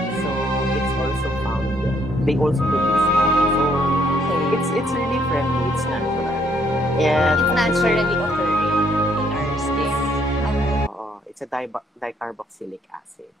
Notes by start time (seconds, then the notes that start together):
Already playing: A#1 F#3 F#4 C#5 F#5
0.11 C2 C3 G3 G4 C5 G5
0.21 C3
0.30 C3
0.38 C3
0.46 C3
0.63 C3
0.80 C3
0.88 C3
0.97 C3
1.05 C3
1.13 C3
1.21 C3
1.30 C3
1.38 C3
1.45 C3
1.54 C3
1.61 C3
1.69 C3
1.77 C3
1.85 C3
1.93 C3
2.00 C3
2.09 C3
2.17 C3
2.26 C3
2.33 C3
2.41 C3
2.51 C3
2.59 F1 F2 D#4 G#4 C5 F5 D#6
3.74 C#4 G4 A#4 G5 C#6
4.83 E1 E2 C4 A#4 C5 C6
5.96 G3 G5
7.16 F1 F2 F4 G#5 F6
8.29 G#1 G#2 D#4 G#4 D#6
9.18 C4 C6
9.35 C#2 C#3 C#4 C#5 F5 C#6
10.43 G#3 G#5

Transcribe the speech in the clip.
So, it's also found, they also produce that. So, okay. it's it's really friendly, it's natural. And It's at the same- naturally occurring in our Yes. skin. Okay. Oo, it's a di- dicarboxylic acid.